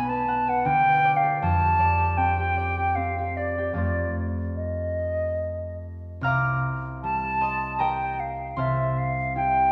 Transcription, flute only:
0.00 0.11 G#5 medium
0.09 0.50 A5 medium
0.49 0.67 F#5 medium
0.66 1.18 G5 medium
1.16 1.41 F5 medium
1.42 2.19 A5 medium
2.17 2.97 G5 medium
2.95 3.38 F5 medium
3.37 3.75 D5 medium
3.76 4.27 D5 medium
4.56 5.77 D#5 medium
7.03 7.81 A5 medium
7.80 8.21 G5 medium
8.20 8.58 F5 medium
8.58 8.99 E5 medium
8.98 9.36 F5 medium
9.37 9.72 G5 medium

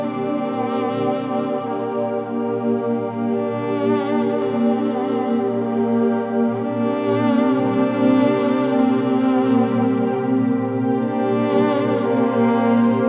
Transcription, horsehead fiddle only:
0.04 1.68 C4 medium
1.67 2.21 A#3 medium
2.22 3.34 A#3 medium
3.33 4.43 D4 loud
4.42 5.52 C4 medium
5.51 6.62 A#3 medium
6.60 7.69 D4 medium
7.70 8.80 D4 medium
8.79 10.42 C4 medium
10.98 12.06 D4 medium
12.05 13.09 A#3 medium

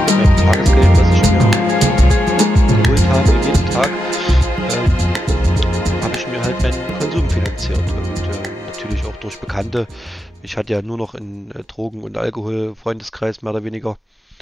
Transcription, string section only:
0.00 12.48 F3 medium
0.00 12.48 F4 medium
0.00 0.94 G4 medium
0.00 1.88 A#4 medium
0.00 1.88 D#5 medium
1.34 8.80 C5 medium
1.52 3.26 C#5 medium
1.57 7.87 G#4 medium
3.82 11.11 D#5 medium
8.05 10.18 G4 medium
8.84 10.94 A#4 medium
10.64 12.49 G#4 medium
11.21 12.48 C5 medium
11.21 12.49 C#5 medium

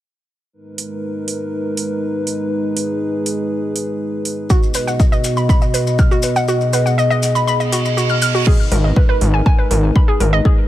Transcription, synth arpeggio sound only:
4.50 4.60 F#4 loud
4.75 4.81 B4 medium
4.87 4.94 F#5 medium
5.00 5.04 D#5 medium
5.12 5.19 D#5 loud
5.37 5.43 B5 medium
5.49 5.59 B5 medium
5.62 5.68 D#5 medium
5.74 5.81 B4 medium
5.99 6.09 F6 medium
6.11 6.21 F#4 loud
6.24 6.30 B4 medium
6.36 6.40 F#5 loud
6.48 6.58 F#4 medium
6.73 6.80 B4 medium
6.86 6.92 F#5 medium
6.98 7.02 D#5 medium
7.10 7.17 D#5 loud
7.35 7.42 B5 medium
7.47 7.57 B5 medium
7.60 7.67 D#5 medium
7.72 7.76 F#4 medium
7.97 8.04 F#4 medium
8.10 8.14 F6 medium
8.22 8.26 F6 medium
8.35 8.38 F#4 medium
8.47 8.57 G#4 loud
8.72 8.78 A#4 medium
8.84 8.91 D#5 medium
8.96 9.00 B4 medium
9.09 9.15 B4 loud
9.34 9.40 G#5 medium
9.46 9.56 G#5 loud
9.59 9.65 B4 medium
9.71 9.77 A#4 medium
9.96 10.05 B5 medium
10.08 10.18 G#4 loud
10.20 10.27 A#4 medium
10.33 10.37 D#5 loud
10.45 10.55 G#4 loud

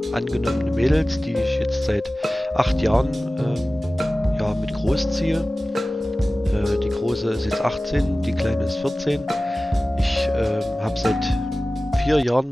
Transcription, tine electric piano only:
0.00 0.49 G#4 medium
0.00 0.49 A#4 medium
0.46 1.31 E3 soft
0.46 1.32 F#3 soft
0.46 1.32 C#4 medium
0.46 1.37 C#5 medium
1.35 2.26 C5 medium
2.23 3.98 D#5 medium
2.69 3.30 D#3 soft
2.69 3.30 F3 soft
2.69 3.30 C4 medium
3.99 4.84 D#3 soft
3.99 4.84 F#3 soft
3.99 4.85 A3 medium
3.99 4.90 D#5 medium
4.87 7.93 G#3 soft
4.87 7.93 C#4 soft
4.87 7.94 C5 medium
4.87 5.78 C#5 medium
5.75 6.66 A#4 medium
6.64 7.55 G#4 medium
7.51 8.36 D#5 medium
7.97 8.58 F3 soft
7.97 8.59 F#3 soft
7.97 8.59 C#4 medium
8.40 9.31 C#5 medium
9.28 10.19 F5 medium
10.16 11.08 C#5 medium
11.05 11.90 G3 soft
11.05 11.90 B3 soft
11.05 11.90 C#4 medium
11.05 11.89 F#5 medium
11.93 12.23 F5 loud

